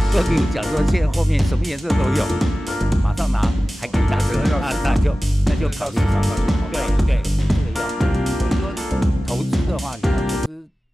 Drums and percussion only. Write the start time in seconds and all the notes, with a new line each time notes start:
0.01 closed hi-hat
0.12 open hi-hat
0.26 closed hi-hat
0.37 kick, snare, closed hi-hat
0.63 open hi-hat
0.77 closed hi-hat
0.88 kick, closed hi-hat
1.14 open hi-hat
1.39 kick, snare, closed hi-hat
1.65 open hi-hat
1.78 closed hi-hat
1.90 kick, closed hi-hat
2.04 closed hi-hat
2.15 open hi-hat
2.30 closed hi-hat
2.41 kick, snare, closed hi-hat
2.67 open hi-hat
2.81 closed hi-hat
2.92 kick, closed hi-hat
3.17 open hi-hat
3.43 kick, snare, closed hi-hat
3.69 open hi-hat
3.83 closed hi-hat
3.94 kick, closed hi-hat
4.08 closed hi-hat
4.20 open hi-hat
4.34 closed hi-hat
4.45 kick, snare, closed hi-hat
4.71 open hi-hat
4.85 closed hi-hat
4.96 kick, closed hi-hat
5.22 open hi-hat
5.47 kick, snare, closed hi-hat
5.72 open hi-hat
5.86 closed hi-hat
5.97 kick, closed hi-hat
6.12 closed hi-hat
6.23 open hi-hat
6.37 closed hi-hat
6.48 kick, snare, closed hi-hat
6.74 open hi-hat
6.88 closed hi-hat
6.99 kick, closed hi-hat
7.25 open hi-hat
7.39 snare
7.50 kick, snare, closed hi-hat
7.76 open hi-hat
7.89 closed hi-hat
8.01 kick, closed hi-hat
8.14 closed hi-hat
8.26 open hi-hat
8.40 closed hi-hat
8.51 kick, snare, closed hi-hat
8.77 open hi-hat
8.91 closed hi-hat
9.02 kick, closed hi-hat
9.28 open hi-hat
9.53 kick, snare, closed hi-hat
9.79 open hi-hat
9.93 closed hi-hat
10.04 kick, closed hi-hat
10.18 closed hi-hat
10.29 open hi-hat